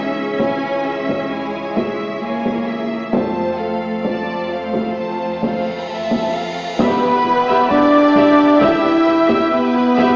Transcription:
0.00 0.29 C#2 medium
0.00 3.11 E3 soft
0.00 1.31 C#4 medium
0.00 0.40 G#4 soft
0.00 3.11 C#5 soft
0.00 0.40 E5 soft
0.39 1.21 C#2 medium
0.39 0.85 E4 soft
0.39 0.87 C#5 soft
0.39 0.85 G#5 soft
0.39 taiko medium
0.85 1.31 G#4 soft
0.85 1.31 E5 soft
0.85 1.32 E5 soft
1.09 taiko medium
1.31 2.12 C#2 medium
1.31 2.23 G#3 medium
1.31 1.74 E4 soft
1.31 1.74 C#5 soft
1.31 1.74 G#5 soft
1.75 2.23 G#4 soft
1.75 2.22 E5 soft
1.75 2.23 E5 soft
1.75 taiko medium
2.21 3.03 C#2 soft
2.21 3.12 A#3 medium
2.21 2.68 E4 soft
2.21 2.69 C#5 soft
2.21 2.68 G#5 soft
2.45 taiko medium
2.66 3.14 G#4 soft
2.66 3.13 E5 soft
2.66 3.15 E5 soft
3.12 3.94 F2 soft
3.12 5.84 A3 medium
3.12 6.42 F4 soft
3.12 3.56 F4 soft
3.12 6.42 C5 soft
3.12 3.57 C5 soft
3.12 3.56 A5 soft
3.12 taiko medium
3.12 cymbal swell soft
3.58 4.05 A4 soft
3.58 4.05 F5 soft
4.05 4.86 F2 soft
4.05 4.51 F4 soft
4.05 4.48 D5 soft
4.05 4.51 A5 soft
4.05 taiko medium
4.51 4.97 A4 soft
4.51 5.88 C5 soft
4.51 4.97 F5 soft
4.74 taiko medium
4.96 5.77 F2 soft
4.96 5.39 F4 soft
4.96 5.39 A5 soft
5.42 5.88 A4 soft
5.42 5.88 F5 soft
5.42 taiko medium
5.88 6.69 F2 soft
5.88 6.34 F4 soft
5.88 6.33 E5 soft
5.88 6.34 A5 soft
6.11 taiko medium
6.34 6.80 A4 soft
6.34 6.79 F5 soft
6.34 6.80 F5 soft
6.78 6.87 E1 medium
6.78 6.88 E2 medium
6.78 7.67 B3 medium
6.78 10.15 E4 medium
6.78 10.15 G4 medium
6.78 7.01 G4 medium
6.78 7.66 B4 medium
6.78 7.67 B4 medium
6.78 7.01 E5 medium
6.78 10.15 E5 medium
6.78 10.15 G5 medium
6.78 7.72 B5 medium
6.78 taiko medium
6.78 impact medium
7.02 7.11 E2 soft
7.02 7.10 B3 soft
7.02 7.10 G4 soft
7.24 7.33 E1 medium
7.24 7.32 E2 soft
7.24 7.33 E4 soft
7.24 7.33 B4 soft
7.48 7.56 E2 medium
7.48 7.69 G4 medium
7.48 7.69 E5 medium
7.69 7.79 E1 medium
7.69 7.79 E2 soft
7.69 7.79 B3 soft
7.69 8.61 D4 medium
7.69 7.79 G4 soft
7.69 8.61 D5 medium
7.69 8.60 D5 medium
7.69 8.63 D5 medium
7.69 8.63 D6 medium
7.69 taiko low medium
7.92 8.02 E2 soft
7.92 8.00 E4 medium
7.92 8.00 B4 soft
8.15 8.24 E1 medium
8.15 8.24 E2 medium
8.15 8.37 G4 medium
8.15 8.37 E5 medium
8.15 taiko medium
8.38 8.47 E2 soft
8.38 8.46 B3 medium
8.38 8.46 G4 soft
8.60 8.70 E1 medium
8.60 8.69 E2 medium
8.60 9.52 E4 medium
8.60 8.82 G4 medium
8.60 8.82 E5 medium
8.60 9.52 E5 medium
8.60 9.53 E5 medium
8.60 9.55 E6 medium
8.60 taiko medium
8.83 8.92 E2 medium
8.83 8.91 B3 soft
8.83 8.91 G4 medium
9.05 9.16 E1 medium
9.05 9.15 E2 soft
9.05 9.13 E4 soft
9.05 9.13 B4 soft
9.28 9.38 E2 medium
9.28 9.50 G4 medium
9.28 9.50 E5 medium
9.28 taiko medium
9.52 10.15 B3 medium
9.52 10.15 B4 medium
9.52 10.15 B5 medium
9.74 9.84 E2 medium
9.74 9.82 E4 medium
9.74 9.82 B4 medium
9.97 10.07 E1 medium
9.97 10.06 E2 medium
9.97 10.15 G4 medium
9.97 10.15 E5 medium
9.97 taiko medium

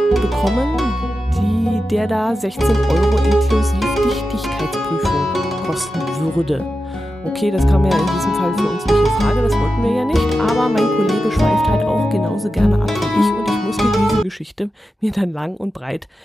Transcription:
0.00 0.13 G#4 medium
0.11 1.35 B1 medium
0.11 0.42 B3 medium
0.16 0.29 F#4 medium
0.32 0.45 D4 medium
0.44 0.73 B3 soft
0.44 0.76 E4 medium
0.74 1.01 B3 soft
0.78 1.95 F#4 medium
1.03 1.33 B3 medium
1.35 2.15 F#2 medium
1.35 1.65 B3 soft
1.66 1.95 B3 soft
1.97 2.27 B3 medium
2.29 2.56 B3 soft
2.57 3.81 C#2 medium
2.57 2.87 C#4 medium
2.57 2.66 G#4 medium
2.69 2.73 G#4 medium
2.74 2.80 G#4 medium
2.83 2.88 G#4 medium
2.88 3.18 C#4 soft
2.88 2.95 G#4 medium
2.96 3.02 G#4 medium
3.03 3.09 G#4 medium
3.12 3.16 G#4 medium
3.17 3.48 C#4 soft
3.17 3.23 G#4 medium
3.24 3.30 G#4 medium
3.31 3.38 G#4 medium
3.50 3.79 C#4 medium
3.50 3.78 F#4 medium
3.81 4.61 G#1 medium
3.81 4.09 C#4 medium
3.81 3.96 F4 medium
3.96 4.11 G#4 medium
4.10 4.40 C#4 medium
4.10 4.40 F#4 medium
4.44 4.73 C#4 medium
4.44 4.57 F4 medium
4.59 4.73 F#4 medium
4.73 5.03 C#4 soft
4.73 5.05 G#4 medium
5.03 6.28 F#2 medium
5.03 5.63 F#3 medium
5.03 5.33 E4 medium
5.33 5.63 C#4 soft
5.33 5.41 F#4 medium
5.43 5.49 F#4 soft
5.51 5.57 F#4 medium
5.58 5.63 F#4 soft
5.64 5.94 F#3 soft
5.64 5.71 F#4 soft
5.72 5.78 F#4 soft
5.80 5.85 F#4 soft
5.86 5.93 F#4 soft
5.94 6.27 C#4 medium
5.94 5.99 F#4 soft
6.00 6.06 F#4 soft
6.07 6.14 F#4 medium
6.27 7.13 C#2 medium
6.27 6.59 F#3 soft
6.59 6.92 C#4 soft
6.94 7.25 F#3 soft
7.26 7.57 C#4 soft
7.58 7.79 C#2 medium
7.58 8.22 C#3 medium
7.89 8.21 G#3 soft
7.89 7.98 E4 medium
7.99 8.05 F#4 medium
8.07 8.57 E4 medium
8.23 8.53 C#3 soft
8.54 8.85 G#3 soft
8.54 8.88 F#4 medium
8.85 9.06 G#1 medium
8.85 9.16 C#3 medium
8.85 9.03 G#4 loud
9.05 9.19 A4 medium
9.17 9.79 G#1 medium
9.17 9.47 G#3 soft
9.17 9.48 G#4 medium
9.50 9.79 C#3 medium
9.50 10.15 E4 medium
9.82 10.11 G#3 soft
10.13 10.32 D#2 medium
10.13 12.53 D#3 medium
10.13 10.29 F#4 medium
10.31 10.45 F#4 medium
10.43 10.72 A3 soft
10.48 10.77 A4 medium
10.76 11.04 C#4 soft
10.76 11.07 G#4 medium
11.07 11.35 A3 soft
11.07 11.38 F#4 medium
11.36 11.55 A2 medium
11.36 11.66 C#4 medium
11.36 12.24 D#4 medium
11.67 12.25 A2 medium
11.67 11.96 A3 medium
11.98 12.26 C#4 medium
12.27 12.56 A3 soft
12.57 12.76 G#1 medium
12.57 13.15 G#3 medium
12.86 13.16 D#4 soft
12.86 12.94 E4 medium
12.95 13.01 F#4 medium
13.02 13.49 E4 medium
13.16 13.46 G#3 medium
13.47 13.77 D#4 medium
13.47 13.76 F#4 medium
13.77 14.11 G#1 medium
13.77 14.23 G#3 medium
13.77 13.93 G#4 loud
13.93 14.09 A4 medium
14.09 14.23 D#2 medium
14.09 14.23 D#4 soft
14.09 14.23 G#4 medium

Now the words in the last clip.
bekommen, die der da 16 Euro inklusiv Dichtigkeitsprüfung kosten würde. Okay, das kam ja in diesem Fall für uns nicht in Frage, das wollten wir ja nicht, aber mein Kollege schweift halt auch genauso gerne ab wie ich und ich musste diese Geschichte mir dann lang und breit